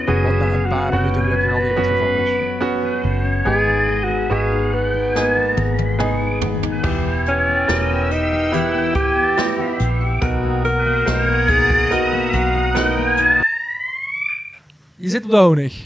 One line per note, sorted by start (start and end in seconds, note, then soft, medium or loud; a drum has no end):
0.00 0.17 E3 medium
0.00 0.10 G#3 medium
0.00 0.28 B3 soft
0.00 0.08 C#4 soft
0.00 0.31 C#4 soft
0.00 0.10 E4 medium
0.00 0.16 G#4 medium
0.07 0.89 F#1 medium
0.07 1.75 F#2 medium
0.07 0.88 B3 medium
0.07 0.88 C#4 soft
0.07 0.89 F#4 medium
0.07 0.67 G#4 medium
0.28 0.70 B3 soft
0.50 0.91 F#4 medium
0.66 0.93 F#4 medium
0.71 1.34 B3 soft
0.92 3.00 F#1 medium
0.92 1.73 B3 medium
0.92 1.73 C#4 medium
0.92 2.18 F#4 medium
0.92 1.73 F#4 medium
0.92 1.10 F#4 medium
1.13 1.54 C#4 soft
1.34 1.97 B3 soft
1.34 3.00 B4 medium
1.56 2.81 C#4 medium
1.76 3.45 F#2 medium
1.76 2.57 B3 medium
1.76 2.57 C#4 medium
1.76 2.58 F#4 medium
1.98 2.39 B3 medium
2.19 2.60 F#4 medium
2.40 3.03 B3 soft
2.60 3.41 B3 medium
2.60 3.42 C#4 medium
2.60 3.54 F#4 medium
2.60 3.42 F#4 medium
2.82 3.24 C#4 soft
3.04 3.43 F#1 medium
3.04 3.66 B3 medium
3.25 3.55 C#4 soft
3.45 4.27 G#1 medium
3.45 5.14 G#2 medium
3.45 4.69 G#2 soft
3.45 4.26 B3 medium
3.45 4.26 D#4 medium
3.45 4.26 G#4 medium
3.45 4.05 G#4 loud
3.67 4.08 B3 soft
3.88 4.29 G#4 medium
4.04 4.31 F#4 medium
4.09 4.73 B3 soft
4.30 5.53 G#1 medium
4.30 5.10 B3 medium
4.30 5.11 D#4 medium
4.30 5.11 F#4 medium
4.30 5.56 G#4 medium
4.30 4.76 G#4 medium
4.52 4.93 D#4 soft
4.73 5.36 B3 soft
4.73 6.00 B3 medium
4.94 6.19 D#4 medium
5.15 6.93 G#2 medium
5.15 5.22 A#3 soft
5.15 5.96 D#4 medium
5.15 5.96 G#4 medium
5.15 snare soft
5.22 5.97 B3 medium
5.36 5.78 B3 soft
5.57 6.80 G#1 medium
5.57 5.99 G#4 medium
5.57 high tom medium
5.78 6.41 B3 soft
5.78 high tom medium
5.99 6.79 B3 medium
5.99 6.80 D#4 medium
5.99 6.80 G#4 medium
5.99 6.93 G#4 medium
5.99 mid tom medium
6.20 6.62 D#4 soft
6.41 7.05 B3 soft
6.41 floor tom medium
6.63 6.93 D#4 soft
6.63 floor tom medium
6.83 7.65 E1 medium
6.83 8.07 E3 medium
6.83 8.52 E3 medium
6.83 7.64 B3 medium
6.83 7.64 E4 medium
6.83 7.65 G4 medium
6.83 10.19 G5 medium
6.83 10.19 E6 medium
6.83 kick loud
6.83 crash medium
7.05 7.47 B3 soft
7.26 8.13 C#4 medium
7.26 8.31 G4 medium
7.26 closed hi-hat medium
7.47 7.89 B3 soft
7.68 9.76 E1 medium
7.68 8.49 B3 medium
7.68 8.11 E4 medium
7.68 8.49 G4 medium
7.68 8.49 A#4 medium
7.68 snare loud
7.68 closed hi-hat medium
7.90 8.74 B3 soft
8.11 8.55 D#4 medium
8.11 closed hi-hat medium
8.32 8.95 G4 medium
8.52 10.31 E3 medium
8.52 9.33 B3 medium
8.52 9.33 E4 medium
8.52 8.95 E4 medium
8.52 9.34 G4 medium
8.52 closed hi-hat medium
8.74 9.16 B3 soft
8.95 9.76 G4 medium
8.95 kick medium
8.95 closed hi-hat medium
9.17 9.58 B3 soft
9.37 10.18 B3 medium
9.37 9.79 E4 medium
9.37 10.18 E4 medium
9.37 10.18 G4 medium
9.37 snare medium
9.37 closed hi-hat medium
9.58 10.43 B3 medium
9.79 10.19 A#1 medium
9.79 10.31 E4 medium
9.79 closed hi-hat medium
10.01 10.31 G4 medium
10.21 11.03 B1 loud
10.21 11.90 B2 medium
10.21 11.45 B2 medium
10.21 11.02 B3 medium
10.21 11.02 D#4 medium
10.21 10.62 F#4 medium
10.21 11.03 A#4 medium
10.21 13.43 F#5 medium
10.21 13.43 A#5 medium
10.21 13.43 D#6 medium
10.21 kick loud
10.21 closed hi-hat medium
10.43 10.85 A#3 medium
10.64 11.70 F#4 medium
10.64 11.51 A#4 loud
10.64 closed hi-hat medium
10.85 11.27 A#3 medium
11.05 12.30 B1 medium
11.05 11.86 B3 medium
11.05 11.87 D#4 medium
11.05 11.48 D#4 medium
11.05 11.87 A#4 medium
11.05 snare loud
11.05 closed hi-hat medium
11.28 12.12 A#3 medium
11.49 12.75 D#4 soft
11.49 11.94 G#4 medium
11.49 kick medium
11.49 closed hi-hat medium
11.70 12.33 F#4 medium
11.70 kick medium
11.90 13.43 B2 medium
11.90 12.71 B3 medium
11.90 12.71 D#4 medium
11.90 13.19 F#4 medium
11.90 12.71 A#4 medium
11.90 closed hi-hat medium
12.13 12.54 A#3 medium
12.33 13.43 B1 medium
12.33 13.39 F#4 medium
12.33 closed hi-hat medium
12.55 12.97 A#3 medium
12.75 13.43 B3 medium
12.75 13.43 D#4 medium
12.75 13.18 D#4 medium
12.75 13.43 A#4 medium
12.75 snare medium
12.75 closed hi-hat medium
12.97 13.43 A#3 medium
13.17 13.43 D#4 medium
13.17 closed hi-hat medium
13.40 13.43 F#4 medium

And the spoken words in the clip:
Wat na een paar minuten gelukkig alweer het geval is. Je zit op de honig.